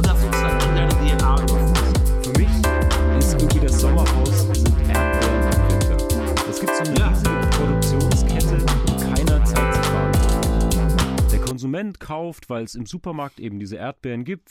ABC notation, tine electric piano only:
X:1
M:4/4
L:1/8
Q:"Swing 16ths" 1/4=104
K:Am
V:1 name="Tine electric piano"
[CGAB] [CGAB]6- [CGAB] | z [DEGc]6- [DEGc]- | [DEGc] [DEGc]6 [DEGc] | z [CGAB]6- [CGAB]- |
[CGAB] [CGAB]6- [CGAB] |]